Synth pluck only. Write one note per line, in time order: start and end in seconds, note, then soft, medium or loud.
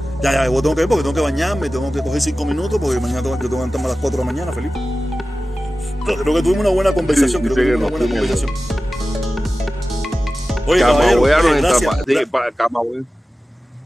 0.19 0.45 C#5 medium
0.64 0.83 B4 medium
1.17 1.37 E5 medium
1.54 1.79 E5 medium
1.99 2.24 E5 medium
2.44 2.62 F#5 medium
2.96 3.17 F#5 medium
3.33 3.58 F#5 medium
3.78 4.03 F#5 medium
4.23 4.41 A5 medium
4.75 4.96 G5 medium
5.12 5.37 G5 medium
5.57 5.82 G5 medium
6.01 6.20 B5 medium
6.54 6.75 D5 medium
6.91 7.16 D5 medium
7.36 7.61 D5 medium
7.81 8.00 B4 medium
8.33 8.54 A4 medium
8.33 8.54 C#5 loud
8.70 8.95 A4 medium
8.70 8.95 C#5 medium
9.15 9.40 A4 medium
9.15 9.40 C#5 loud
9.60 9.79 C#5 medium
9.60 9.79 E5 medium
10.13 10.33 C#5 medium
10.13 10.33 E5 loud
10.49 10.75 C#5 medium
10.49 10.75 E5 medium
10.94 11.19 C#5 medium
10.94 11.19 E5 loud
11.39 11.58 E5 medium
11.39 11.58 G#5 medium
11.91 12.04 D5 medium
11.91 12.04 F#5 loud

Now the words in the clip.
Ya, ya, yo tengo que ir porque tengo que bañarme, tengo que coger cinco minutos porque mañana yo tengo que levantarme a las 4 de la mañana, Felipe. Creo que tuvimos una buena conversación, Sí, creo que tuvimos una buena conversación. Oye, caballero, oye, entra gracias. pa- sí, para Camagüey.